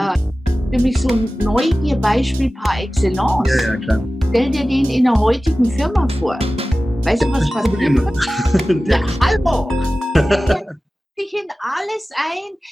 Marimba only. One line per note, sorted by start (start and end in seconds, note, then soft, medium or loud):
0.46 0.91 G#3 medium
0.46 0.91 C4 medium
0.46 0.91 F4 medium
0.46 0.91 G#4 loud
0.95 1.12 G#3 medium
0.95 1.12 C4 medium
0.95 1.12 F4 medium
0.95 1.13 G#4 medium
1.40 1.60 G#3 medium
1.40 1.60 C4 medium
1.40 1.60 F4 medium
1.40 1.61 G#4 medium
1.71 2.29 G3 medium
1.71 2.29 C4 medium
1.71 2.30 D#4 medium
1.71 2.30 G4 loud
2.96 3.41 G3 medium
2.96 3.41 C4 medium
2.96 3.41 D#4 medium
2.96 3.41 G4 loud
3.45 3.62 G3 medium
3.45 3.62 C4 medium
3.45 3.63 D#4 medium
3.45 3.63 G4 medium
3.90 4.10 G3 medium
3.90 4.11 C4 medium
3.90 4.11 D#4 medium
3.90 4.11 G4 medium
4.21 4.80 G#3 medium
4.21 4.80 C4 medium
4.21 4.80 F4 medium
4.21 4.80 G#4 loud
5.46 5.91 G#3 medium
5.46 5.91 C4 medium
5.46 5.91 F4 medium
5.46 5.91 G#4 loud
5.95 6.12 G#3 medium
5.95 6.13 C4 medium
5.95 6.13 F4 medium
5.95 6.13 G#4 medium
6.40 6.61 G#3 medium
6.40 6.61 C4 medium
6.40 6.61 F4 medium
6.40 6.61 G#4 medium
6.72 7.16 A#3 medium
6.72 7.16 C#4 medium
6.72 7.16 F4 medium
6.72 7.16 A#4 loud
7.20 7.37 A#3 medium
7.20 7.38 C#4 medium
7.20 7.38 F4 medium
7.20 7.38 A#4 medium
7.65 7.85 A#3 medium
7.65 7.85 C#4 medium
7.65 7.86 F4 medium
7.65 7.86 A#4 medium
7.96 8.17 A#3 medium
7.96 8.17 C#4 medium
7.96 8.17 F4 medium
7.96 8.17 A#4 loud
8.45 8.87 A#3 medium
8.45 8.87 C#4 medium
8.45 8.87 F4 medium
8.45 8.87 A#4 medium
8.90 9.19 A#3 medium
8.90 9.19 C#4 medium
8.90 9.19 F4 medium
8.90 9.19 A#4 medium
9.21 9.66 C4 medium
9.21 9.66 F4 medium
9.21 9.66 G#4 medium
9.21 9.66 C5 loud
9.70 9.87 C4 medium
9.70 9.87 F4 medium
9.70 9.88 G#4 medium
9.70 9.88 C5 medium
10.15 10.35 C4 medium
10.15 10.35 F4 medium
10.15 10.36 G#4 medium
10.15 10.36 C5 medium
10.46 10.54 C4 medium
10.46 10.54 F4 medium
10.46 10.54 G#4 medium
10.46 10.54 C5 loud